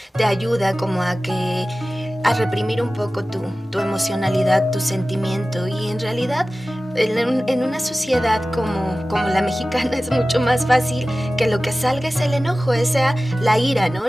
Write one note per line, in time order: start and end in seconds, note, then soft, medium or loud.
0.14 2.33 B2 soft
0.14 4.05 C#5 medium
0.73 1.79 D#4 soft
1.29 2.33 G#3 soft
1.29 2.33 G#5 medium
1.81 2.33 D#4 soft
2.30 4.30 A2 soft
2.30 4.80 F#5 medium
2.80 3.76 C#4 soft
3.29 4.30 A3 soft
3.77 7.67 C#4 soft
3.77 4.30 E5 medium
4.25 8.15 B2 soft
4.25 8.16 D#5 medium
4.75 5.70 D#4 soft
5.22 7.14 G#3 soft
5.22 8.15 C#5 soft
5.71 6.66 D#4 soft
6.21 8.16 F#3 soft
6.67 7.62 D#4 soft
7.16 9.13 G#3 soft
7.63 8.64 D#4 soft
8.13 12.03 E2 medium
8.13 12.03 B4 medium
8.66 9.62 D#4 soft
9.14 11.06 G#3 soft
9.14 10.79 F#5 medium
9.63 10.59 D#4 soft
10.10 12.14 B2 soft
10.10 12.21 E5 medium
10.60 11.58 D#4 soft
11.07 12.20 G#3 soft
11.07 12.15 C#5 medium
11.59 12.74 D#4 soft
12.15 14.00 B2 soft
12.15 14.00 C#5 medium
12.75 13.86 D#4 soft
13.31 14.00 F#3 soft
13.31 14.00 B4 soft
13.87 14.00 D#4 soft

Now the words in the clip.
te ayuda como a que a reprimir un poco tu, tu emocionalidad, tu sentimiento y en realidad en, en una sociedad como, como la mexicana es mucho más fácil que lo que salga es el enojo, esa la ira, ¿no?